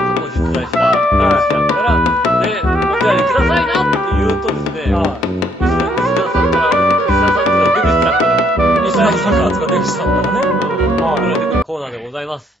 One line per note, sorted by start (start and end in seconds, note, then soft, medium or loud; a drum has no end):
0.00 0.19 B1 medium
0.00 0.18 G4 medium
0.17 davul high medium
0.27 davul high soft
0.35 0.57 E2 loud
0.35 davul low medium
0.46 davul high soft
0.55 davul high medium
0.73 0.95 B1 medium
0.73 0.95 E5 loud
0.73 davul high medium
0.93 1.72 D5 medium
0.93 davul high medium
1.03 davul high soft
1.12 1.32 G2 loud
1.12 davul low medium
1.22 davul high soft
1.31 davul high medium
1.50 1.70 D2 medium
1.50 davul high medium
1.69 2.25 B4 medium
1.69 davul high medium
1.80 davul high soft
1.87 2.08 E2 loud
1.87 davul low loud
1.98 davul high soft
2.06 davul high medium
2.17 davul high soft
2.25 2.45 B1 medium
2.25 2.42 E5 medium
2.25 davul high medium
2.44 davul high medium
2.55 davul high soft
2.63 2.83 E2 medium
2.63 2.77 F#4 medium
2.63 davul low loud
2.73 2.95 G4 medium
2.73 davul high soft
2.82 davul high medium
2.94 3.02 A#4 medium
3.00 3.20 B1 medium
3.00 3.13 B4 medium
3.00 davul high medium
3.11 3.32 C#5 medium
3.11 davul high soft
3.19 davul high medium
3.29 3.41 B4 medium
3.29 davul high soft
3.38 3.58 E2 loud
3.38 3.50 A#4 medium
3.38 davul low loud
3.47 3.68 B4 medium
3.47 davul high soft
3.57 davul high medium
3.67 3.78 A#4 medium
3.74 3.95 D2 medium
3.74 3.97 B4 medium
3.74 davul high medium
3.85 davul high soft
3.93 4.50 G4 medium
3.93 davul high medium
4.03 davul high soft
4.11 4.33 G2 loud
4.11 davul low loud
4.22 davul high soft
4.30 davul high medium
4.49 4.69 D2 medium
4.49 davul high medium
4.59 davul high soft
4.66 davul high medium
4.77 davul high soft
4.86 5.07 G2 loud
4.86 davul low loud
4.96 davul high soft
5.05 davul high medium
5.15 davul high soft
5.23 5.44 F#2 medium
5.23 davul high medium
5.42 davul high medium
5.53 davul high soft
5.60 5.81 E2 loud
5.60 5.71 B3 medium
5.60 5.71 F#4 medium
5.60 davul low loud
5.69 5.92 E4 medium
5.69 5.89 G4 medium
5.69 davul high soft
5.80 davul high medium
5.88 5.98 F#4 medium
5.88 5.98 A#4 medium
5.96 6.18 B1 medium
5.96 6.09 G4 medium
5.96 6.07 B4 medium
5.96 davul high medium
6.06 6.24 A#4 medium
6.06 6.25 C#5 medium
6.06 davul high soft
6.17 davul high medium
6.24 6.33 G4 medium
6.24 6.33 B4 medium
6.24 davul high soft
6.33 6.55 E2 loud
6.33 6.44 G4 loud
6.33 6.46 B4 medium
6.33 davul low medium
6.43 6.51 A#4 medium
6.43 6.53 C#5 medium
6.43 davul high soft
6.51 6.70 G4 medium
6.51 6.73 B4 loud
6.51 davul high medium
6.69 6.92 F#2 medium
6.69 6.97 B4 medium
6.69 6.98 D5 loud
6.69 davul high medium
6.82 davul high soft
6.91 davul high medium
6.98 7.07 A#4 medium
6.98 7.10 C#5 medium
6.98 davul high soft
7.05 7.29 G2 loud
7.05 7.34 G4 loud
7.05 7.37 B4 loud
7.05 davul low medium
7.18 davul high soft
7.28 davul high medium
7.34 7.45 A#4 medium
7.34 7.47 C#5 medium
7.44 7.66 F#2 medium
7.44 7.73 B4 medium
7.44 7.77 D5 loud
7.44 davul high medium
7.57 davul high soft
7.66 davul high medium
7.72 7.82 D5 medium
7.72 7.85 F#5 medium
7.72 davul high soft
7.81 8.03 E2 loud
7.81 8.12 B4 loud
7.81 8.14 E5 loud
7.81 davul low medium
7.94 davul high soft
8.02 davul high medium
8.10 8.19 D5 medium
8.10 8.21 F#5 medium
8.10 davul high soft
8.19 8.41 B1 medium
8.19 8.54 B4 medium
8.19 8.55 E5 medium
8.19 davul high medium
8.30 davul high soft
8.38 davul high medium
8.49 davul high soft
8.56 8.77 E2 loud
8.56 8.71 G3 medium
8.56 8.72 B3 medium
8.56 8.77 B3 medium
8.56 8.79 D5 loud
8.56 davul low medium
8.67 davul high soft
8.75 8.95 A#3 medium
8.75 8.97 C#5 medium
8.75 davul high medium
8.93 9.14 E2 medium
8.93 9.08 G3 medium
8.93 9.13 G3 medium
8.93 9.09 B3 medium
8.93 9.15 B4 medium
8.93 davul high medium
9.11 9.23 F#3 medium
9.11 9.26 A#4 medium
9.11 davul high medium
9.21 9.29 G3 medium
9.21 9.31 B4 medium
9.21 davul high soft
9.29 9.52 F#2 loud
9.29 9.45 F#3 medium
9.29 9.38 A#3 medium
9.29 9.45 A#3 medium
9.29 9.40 C#5 medium
9.29 davul low medium
9.42 davul high soft
9.49 9.61 G3 medium
9.49 9.62 B4 medium
9.49 davul high medium
9.59 9.68 F#3 medium
9.59 9.68 A#4 medium
9.66 9.89 C#2 medium
9.66 9.82 F#3 medium
9.66 9.79 A#3 medium
9.66 9.82 A#3 medium
9.66 9.78 C#5 medium
9.66 davul high medium
9.76 9.98 G3 medium
9.76 9.96 B4 medium
9.88 davul high medium
9.95 10.06 F#3 medium
9.95 10.02 A#4 medium
9.95 davul high soft
10.01 10.19 F#3 medium
10.01 10.19 D4 medium
10.01 10.22 B4 medium
10.05 10.26 B1 medium
10.05 10.24 F#3 medium
10.05 davul low medium
10.16 davul high soft
10.22 10.43 G3 medium
10.22 10.41 B4 medium
10.22 davul high medium
10.40 10.63 G1 medium
10.40 10.53 F#3 medium
10.40 10.57 F#3 medium
10.40 10.56 D4 medium
10.40 10.53 C#5 medium
10.40 davul high medium
10.51 10.69 G3 medium
10.51 10.68 B4 medium
10.62 davul high medium
10.69 10.77 F#3 medium
10.69 10.76 A#4 medium
10.69 davul high soft
10.77 11.00 F#1 medium
10.77 10.88 F#3 medium
10.77 10.94 F#3 medium
10.77 10.94 A#3 medium
10.77 10.89 A#4 medium
10.77 davul low medium
10.87 11.08 A#3 medium
10.87 11.08 C#5 medium
10.87 davul high soft
10.98 davul high medium
11.06 11.16 G3 medium
11.06 11.17 B4 medium
11.06 davul high soft
11.15 11.37 B1 medium
11.15 11.35 F#3 medium
11.15 11.30 F#3 medium
11.15 11.31 A#3 medium
11.15 11.35 A#4 medium
11.15 davul high medium
11.27 davul high soft
11.33 11.50 A#3 medium
11.33 11.52 C#5 medium
11.33 davul high medium
11.51 11.62 E1 medium
11.51 11.62 G3 medium
11.51 11.62 B3 medium
11.51 11.62 D5 medium
11.51 davul low medium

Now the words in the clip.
過去実在した出口さんから、ね、お手紙くださいなって言うとですね、はリスナーリスナーさんから、リスナーさんというか出口さんから、い。リスナーさんからつが出口さんだからね。うん、はい送られてくるコーナーでございます。